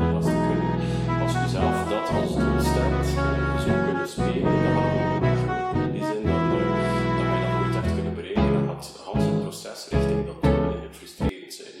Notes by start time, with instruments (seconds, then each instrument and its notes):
0.00 grand piano E2 E3 G#3 B3 G#4, double bass E2, bandoneon B3, string section B3 E4 G#4
0.23 double bass B1, grand piano B1 B2 E3 G#3 B3 G#4, string section E3 B3 G#4, bandoneon D#4
1.08 bandoneon E4
1.34 bandoneon F#4
1.57 double bass E2, grand piano E2 E3 G#3 B3 G#4, string section B3 E4 G#4, bandoneon F#4
1.85 bandoneon E4
2.10 double bass F#1, grand piano F#2 E3 F#3 A#3 C#4 F#4, string section A#3 E4 F#4, bandoneon D#4
2.35 double bass C#2, grand piano C#2 C#3 E3 A#3 C#4 F#4, string section A#3 E4 F#4, bandoneon C#4
2.64 bandoneon D#4
2.90 bandoneon B3
3.16 bandoneon C#4
3.66 double bass F#1, grand piano F#2 E3 F#3 A#3 C#4 F#4, string section A#3 E4 F#4, bandoneon C#4
3.93 bandoneon C#4
4.17 double bass B1, grand piano B1 B2 E3 F#3 B3 F#4, string section B3 E4 F#4, bandoneon B3
4.41 double bass F#1, grand piano F#1 F#2 E3 F#3 B3, string section E3 B3 F#4, bandoneon D#4
4.45 grand piano F#4
5.21 double bass B1, grand piano B1 B2 D#3 F#3 B3 F#4, string section B3 D#4 F#4, bandoneon E4
5.48 bandoneon F#4
5.72 double bass F#1, grand piano F#1 F#2 D#3 F#3 B3 F#4, string section B3 D#4 F#4, bandoneon D#4
6.00 bandoneon D#4
6.24 double bass E2, grand piano E2 E3 G#3 B3 F#4, string section G#3 E4 F#4, bandoneon E4
6.49 double bass B1, grand piano B1 B2 E3 G#3 B3, string section G#3 E4 F#4
6.53 grand piano F#4
7.82 double bass E2, grand piano E2 E3 G#3 B3 F#4, string section G#3 E4 F#4
8.36 double bass C#2, grand piano C#2 C#3 E3 G#3 C#4 G#4, string section C#4 E4 G#4
9.14 grand piano G#1 G#2 E3 G#3 C#4 G#4, double bass G#1, string section C#4 E4 G#4
9.92 double bass C#2, grand piano C#2 C#3 E3 G#3 C#4 G#4, string section C#4 E4 G#4
10.43 grand piano C#2 C#3 E3 B3 C#4 A4, double bass C#2, string section B3 C#4 A4
11.20 double bass C#2, grand piano C#2 C#3 E3 B3 C#4 A4, string section B3 C#4 A4